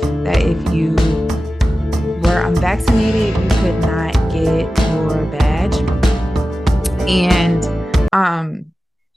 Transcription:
0.03 fingered electric bass D3, twelve-string acoustic guitar A3 E4 F4 A4, floor tom, shaker
0.33 fingered electric bass D2, twelve-string acoustic guitar D3 A3 E4 F4 A4, kick, floor tom, shaker
0.51 twelve-string acoustic guitar E4 F4 A4
0.66 floor tom, shaker
0.82 twelve-string acoustic guitar E4 F4 A4
0.97 twelve-string acoustic guitar D3 A3 E4 F4 A4, kick, snare, shaker
1.29 twelve-string acoustic guitar A3 E4 F4 A4, floor tom, shaker
1.45 twelve-string acoustic guitar E4 F4 A4, shaker
1.60 fingered electric bass D2, kick, floor tom, shaker
1.77 twelve-string acoustic guitar E4 F4 A4
1.93 twelve-string acoustic guitar A3 E4 F4 A4, floor tom, shaker
2.08 twelve-string acoustic guitar E4 F4 A4
2.23 fingered electric bass A1, twelve-string acoustic guitar D3 A3 E4 F4 A4, kick, snare, shaker
2.55 fingered electric bass A#1, twelve-string acoustic guitar A3 E4 F4 A4, floor tom, shaker
2.71 shaker
2.86 felt piano A1 A2 G3 C4 E4 A4 E5, fingered electric bass A1, twelve-string acoustic guitar A2 E3 G3 C4 E4 A4, kick, floor tom, crash, shaker
3.02 twelve-string acoustic guitar G3 C4 E4 A4, shaker
3.18 twelve-string acoustic guitar G3 C4 E4 A4, felt piano G3 C4 E4 A4 B4, shaker
3.34 twelve-string acoustic guitar G3 C4 E4 A4, floor tom
3.50 twelve-string acoustic guitar A2 E3 G3 C4 E4 A4, felt piano G3 C4 E4 A4 E5, kick, snare, clap, shaker
3.82 felt piano G3 C4 E4 A4 E5, floor tom, shaker
3.98 twelve-string acoustic guitar G3 C4 E4 A4, shaker
4.13 fingered electric bass A1, felt piano G3 C4 E4 A4 G5, kick, floor tom, shaker
4.29 twelve-string acoustic guitar C4 E4 A4, shaker
4.33 twelve-string acoustic guitar G3
4.45 twelve-string acoustic guitar G3 C4 E4, felt piano G3 C4 E4 A4 E5, shaker
4.49 twelve-string acoustic guitar A4
4.62 twelve-string acoustic guitar G3 C4 E4 A4
4.76 fingered electric bass A1, twelve-string acoustic guitar A2 E3 G3 C4 E4 A4, felt piano G3 C4 E4 A4 E5, kick, snare, clap, shaker
5.08 felt piano G3 C4 E4 A4 E5, twelve-string acoustic guitar G3 C4 E4 A4, shaker
5.40 fingered electric bass B1, felt piano B1 B2 G3 B3 D4 A4 D5, twelve-string acoustic guitar B3 D4 G4 A4, kick, floor tom, shaker
5.56 twelve-string acoustic guitar D4 G4 A4, shaker
5.71 felt piano G3 B3 D4 A4 D5, twelve-string acoustic guitar B3 D4 G4 A4, floor tom, shaker
5.88 twelve-string acoustic guitar D4 G4 A4, floor tom
6.03 felt piano G3 B3 D4 A4 F5, twelve-string acoustic guitar B3 D4 G4 A4, kick, snare, clap, shaker
6.35 felt piano G3 B3 D4 A4 D5, floor tom, shaker
6.50 twelve-string acoustic guitar D4 G4 A4, shaker
6.67 fingered electric bass B1, felt piano G3 B3 D4 A4 D5, kick, floor tom, shaker
6.81 twelve-string acoustic guitar D4 G4 A4, shaker
6.98 felt piano G3 B3 D4 A4 D5, twelve-string acoustic guitar B3 D4 G4 A4, shaker
7.14 twelve-string acoustic guitar D4 G4 A4
7.30 fingered electric bass A1, felt piano G3 B3 D4 A4 F5, twelve-string acoustic guitar B3 D4 G4 A4, kick, snare, clap, shaker
7.62 felt piano G3 B3 D4 A4 D5, twelve-string acoustic guitar B3 D4 G4 A4
7.94 fingered electric bass D2, felt piano D2 D3 F3 D4 E4 A4 D5, twelve-string acoustic guitar D3 F3 A3 D4 E4 A4, kick, floor tom, shaker

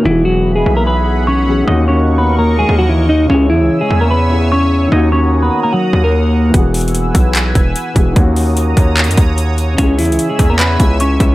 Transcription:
0.01 808-style bass E1, grand piano E3 B3, analog synth pad G#4 E5 F#5 B5
0.05 clean electric guitar E3 E4, grand piano F#4
0.10 grand piano G#4
0.25 clean electric guitar F#3 F#4
0.56 clean electric guitar G#3 G#4
0.66 808-style bass B1
0.77 clean electric guitar A#3 A#4
0.87 clean electric guitar B3 B4
1.27 clean electric guitar C#4 C#5
1.45 grand piano E3 B3 F#4
1.49 grand piano G#4
1.63 grand piano D#3 A#3
1.67 808-style bass D#2, grand piano C#4 F#4, clean electric guitar D#4 D#5, analog synth pad A#4 D#5 C#6
1.88 clean electric guitar C#4 C#5
2.18 clean electric guitar B3 B4
2.39 clean electric guitar A#3 A#4
2.59 clean electric guitar G#3 G#4
2.69 808-style bass D#2
2.79 clean electric guitar F#3 F#4
2.89 clean electric guitar E3 E4
3.09 clean electric guitar D#4 D#5
3.26 808-style bass C#2, grand piano C#3 C#4, analog synth pad C#5 E5 G#5 E6
3.30 clean electric guitar C#4 C#5, grand piano E4
3.34 grand piano G#4
3.50 808-style bass E2, clean electric guitar E3 E4
3.60 808-style bass C#2
3.81 clean electric guitar G#3 G#4
3.91 808-style bass E2
4.01 clean electric guitar A#3 A#4
4.11 clean electric guitar B3 B4
4.29 grand piano C#3 C#4 E4
4.33 grand piano G#4
4.52 clean electric guitar C#4 C#5
4.87 grand piano D#3 A#3
4.92 808-style bass D#2, grand piano C#4 F#4, clean electric guitar D#4 D#5, analog synth pad F#5 A#5 D#6
5.12 clean electric guitar C#4 C#5
5.42 clean electric guitar B3 B4
5.63 clean electric guitar A#3 A#4
5.73 clean electric guitar F#3 F#4
5.93 808-style bass D#2
6.04 clean electric guitar A#3 A#4
6.50 808-style bass E1, grand piano E3 B3, kick, closed hi-hat
6.54 grand piano F#4, analog synth pad B4 G#5 E6
6.58 grand piano G#4
6.74 closed hi-hat, open hi-hat
6.81 closed hi-hat
6.88 closed hi-hat
6.95 closed hi-hat
7.15 808-style bass B1, kick, closed hi-hat
7.35 clap, closed hi-hat
7.55 808-style bass E1, kick, closed hi-hat
7.76 closed hi-hat
7.94 808-style bass E1, grand piano E3 B3 F#4, kick, closed hi-hat
7.98 grand piano G#4
8.12 grand piano D#3 A#3
8.16 808-style bass D#2, grand piano C#4 F#4, analog synth pad C#5 A#5 D#6, kick, closed hi-hat
8.36 open hi-hat
8.57 closed hi-hat
8.77 808-style bass D#2, kick, closed hi-hat
8.97 clap, closed hi-hat
9.04 808-style bass F#2, closed hi-hat
9.11 closed hi-hat
9.17 808-style bass D#2, kick, closed hi-hat
9.38 closed hi-hat
9.58 closed hi-hat
9.74 808-style bass C#2, grand piano C#3 C#4, analog synth pad E5 G#5 E6, kick, closed hi-hat
9.78 clean electric guitar C#4 C#5, grand piano E4
9.83 grand piano G#4
9.98 808-style bass E2, clean electric guitar E3 E4, closed hi-hat, open hi-hat
10.05 808-style bass C#2, closed hi-hat
10.12 closed hi-hat
10.19 closed hi-hat
10.29 clean electric guitar G#3 G#4
10.39 808-style bass E2, kick, closed hi-hat
10.50 clean electric guitar A#3 A#4
10.59 clean electric guitar B3 B4, clap, closed hi-hat
10.77 808-style bass C#2, grand piano C#3 C#4 E4, kick, closed hi-hat
10.81 grand piano G#4
11.00 clean electric guitar C#4 C#5, closed hi-hat
11.20 808-style bass C#2, kick, closed hi-hat

